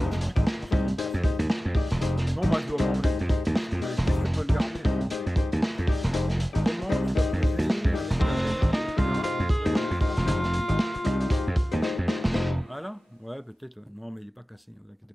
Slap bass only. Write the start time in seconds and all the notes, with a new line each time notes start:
Already playing: F1
0.36 G#1
0.62 muted slap bass stroke
0.72 C2
0.98 muted slap bass stroke
1.14 F2
1.39 D#2
1.65 F2
1.91 E1
2.01 F1
2.43 G#1
2.69 muted slap bass stroke
2.79 C2
3.20 F2
3.46 D#2
3.72 F2
3.98 E1
4.08 F1
4.49 G#1
4.75 muted slap bass stroke
4.85 C2
5.11 muted slap bass stroke
5.26 F2
5.53 D#2
5.78 F2
6.04 E1
6.13 F1
6.55 G#1
6.82 muted slap bass stroke
6.91 C2
7.33 F2
7.58 D#2
7.85 F2
8.10 E1
8.21 F1
8.62 G#1
8.88 muted slap bass stroke
8.98 C2
9.39 F2
9.66 D#2
9.91 F2
10.17 E1
10.28 F1
10.69 G#1
10.95 muted slap bass stroke
11.06 C2
11.47 F2
11.73 D#2
11.98 F2
12.24 E1
12.35 F1